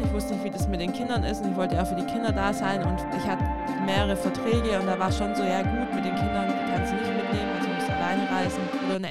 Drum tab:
HH |-x-x-x-x|-x-x-x-x|-x-x-x-x|-x-x-x-x|
BD |o-o-o-o-|o-o-o-o-|o-o-o-o-|o-o-o-o-|